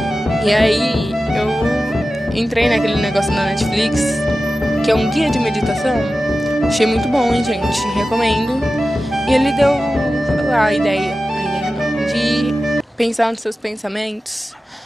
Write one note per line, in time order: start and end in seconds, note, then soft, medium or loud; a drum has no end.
0.00 2.60 D2 medium
0.00 0.12 G5 medium
0.09 0.26 F#3 medium
0.09 0.27 F#5 medium
0.09 0.45 F#5 medium
0.25 0.43 E3 medium
0.25 0.43 E5 medium
0.25 frame drum loud
0.44 0.51 D3 medium
0.44 0.51 D5 medium
0.44 0.50 D5 medium
0.49 0.58 D3 medium
0.49 0.59 D5 medium
0.49 0.55 E5 medium
0.54 0.61 D5 medium
0.59 0.76 D3 medium
0.59 0.77 D5 medium
0.59 frame drum loud
0.76 0.92 E3 medium
0.76 0.93 E5 medium
0.76 frame drum soft
0.94 frame drum medium
1.09 1.28 E3 medium
1.09 1.28 E5 medium
1.09 1.31 E5 medium
1.27 1.61 F#3 medium
1.27 1.60 F#5 medium
1.27 1.45 F#5 medium
1.27 frame drum medium
1.46 1.61 G5 medium
1.60 1.66 D3 medium
1.60 1.89 D5 medium
1.60 1.94 D5 medium
1.60 frame drum medium
1.68 1.75 D3 medium
1.76 1.91 D3 medium
1.92 2.03 E5 medium
1.92 frame drum medium
2.02 2.12 D5 medium
2.11 2.20 C#5 medium
2.11 frame drum soft
2.19 2.27 D5 medium
2.28 frame drum medium
2.60 6.62 D2 medium
2.60 2.76 D3 medium
2.60 2.78 D5 medium
2.60 2.80 D5 medium
2.60 frame drum medium
2.77 2.94 E3 medium
2.77 2.95 E5 medium
2.77 2.94 E5 medium
2.77 frame drum soft
2.94 3.10 F#3 medium
2.94 3.12 F#5 medium
2.94 3.13 F#5 medium
2.94 frame drum medium
3.10 3.27 G3 medium
3.10 3.29 G5 medium
3.10 3.28 G5 medium
3.28 3.45 A3 medium
3.28 3.45 A5 medium
3.28 3.46 A5 medium
3.28 frame drum medium
3.43 3.60 G3 medium
3.43 3.60 G5 medium
3.43 3.62 G5 medium
3.61 3.78 F#3 medium
3.61 3.77 F#5 medium
3.61 frame drum medium
3.77 3.95 D3 medium
3.77 3.96 D5 medium
3.77 3.94 D5 medium
3.77 frame drum soft
3.94 4.11 C#3 medium
3.94 4.12 C#5 medium
3.94 4.11 C#5 medium
3.94 frame drum medium
4.11 4.44 D3 medium
4.11 4.60 D5 medium
4.11 4.58 D5 medium
4.28 frame drum medium
4.45 4.60 E3 medium
4.60 4.74 D3 medium
4.60 4.79 D5 medium
4.60 4.93 D5 medium
4.60 frame drum medium
4.73 4.78 F#3 medium
4.78 4.95 E3 medium
4.78 4.94 E5 medium
4.78 frame drum soft
4.94 5.12 F#3 medium
4.94 5.12 F#5 medium
4.94 5.13 F#5 medium
4.94 frame drum medium
5.11 5.30 G3 medium
5.11 5.28 G5 medium
5.11 5.27 G5 medium
5.27 5.64 A3 medium
5.27 5.46 A5 medium
5.27 5.59 A5 loud
5.27 frame drum medium
5.44 5.63 G5 medium
5.57 5.80 F#5 medium
5.57 5.79 F#5 medium
5.57 5.63 G5 medium
5.62 5.80 F#3 medium
5.62 frame drum medium
5.78 5.94 D3 medium
5.78 5.96 D5 medium
5.78 5.94 D5 medium
5.78 frame drum soft
5.94 6.10 C#3 medium
5.94 6.11 C#5 medium
5.94 6.13 C#5 medium
5.94 frame drum medium
6.11 6.44 D3 medium
6.11 6.43 D5 medium
6.11 6.60 D5 medium
6.11 frame drum soft
6.29 frame drum medium
6.44 6.61 D3 medium
6.44 6.60 D5 medium
6.61 10.61 D2 medium
6.61 6.79 E3 medium
6.61 6.77 E5 medium
6.61 6.97 E5 medium
6.61 frame drum medium
6.77 6.93 F#3 medium
6.77 6.94 F#5 medium
6.77 frame drum soft
6.94 7.11 G3 medium
6.94 7.14 G5 medium
6.94 7.11 G5 medium
6.94 frame drum medium
7.11 7.27 F#3 medium
7.11 7.43 F#5 loud
7.11 7.28 F#5 medium
7.28 7.44 F#3 medium
7.28 7.48 F#5 medium
7.28 frame drum medium
7.44 7.62 G3 medium
7.44 7.52 G5 medium
7.44 7.64 G5 medium
7.61 7.77 A3 medium
7.61 7.79 A5 medium
7.61 7.71 A5 medium
7.61 frame drum medium
7.70 7.77 G5 medium
7.75 7.94 B3 medium
7.75 8.11 A5 medium
7.75 7.95 B5 medium
7.79 frame drum soft
7.95 8.13 B3 medium
7.95 8.10 B5 medium
7.95 frame drum medium
8.11 8.47 A3 medium
8.11 8.38 A5 loud
8.11 8.64 A5 medium
8.30 frame drum medium
8.46 8.63 E3 medium
8.61 8.78 D3 medium
8.61 8.80 D5 medium
8.61 frame drum medium
8.78 8.94 E3 medium
8.78 8.95 E5 medium
8.78 8.96 E5 medium
8.78 frame drum soft
8.96 frame drum medium
9.11 9.29 G3 medium
9.11 9.29 G5 loud
9.11 9.43 G5 medium
9.27 9.63 A3 medium
9.27 9.44 A5 loud
9.27 frame drum medium
9.44 9.63 G5 medium
9.44 9.61 G5 medium
9.61 9.80 F#3 medium
9.61 9.80 F#5 medium
9.61 9.78 F#5 medium
9.61 frame drum medium
9.78 9.95 E3 medium
9.78 9.98 E5 medium
9.78 9.94 E5 medium
9.95 10.10 D3 medium
9.95 10.11 D5 medium
9.95 frame drum medium
10.11 10.58 D3 medium
10.11 10.58 D5 medium
10.11 frame drum soft
10.29 frame drum medium
10.45 frame drum soft
10.61 12.81 D2 medium
10.61 10.79 D3 medium
10.61 10.80 D5 medium
10.61 10.78 D5 medium
10.78 10.96 E3 medium
10.78 11.11 E5 medium
10.78 10.85 E5 medium
10.95 11.12 F#3 medium
10.95 11.13 F#5 medium
11.12 11.29 G3 medium
11.12 11.31 G5 medium
11.12 11.30 G5 medium
11.29 11.44 A3 medium
11.29 11.61 A5 medium
11.29 11.47 A5 medium
11.45 11.61 G3 medium
11.45 11.62 G5 medium
11.62 11.79 F#3 medium
11.62 11.69 F#5 medium
11.62 11.68 F#5 medium
11.77 11.93 D3 medium
11.77 11.96 D5 medium
11.77 11.94 D5 medium
11.94 12.11 C#3 medium
11.94 12.13 C#5 medium
11.94 12.14 C#5 medium
12.11 12.58 D3 medium
12.11 12.61 D5 medium
12.11 12.40 D5 medium
12.61 12.77 D3 medium
12.61 12.79 D5 medium
12.61 12.81 D5 medium
12.77 12.81 E3 medium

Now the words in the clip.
E aí, eu entrei naquele negócio na Netflix, que é um guia de meditação. Achei muito bom, hein, gente? Recomendo. E ele deu a ideia, a ideia não, de pensar nos seus pensamentos,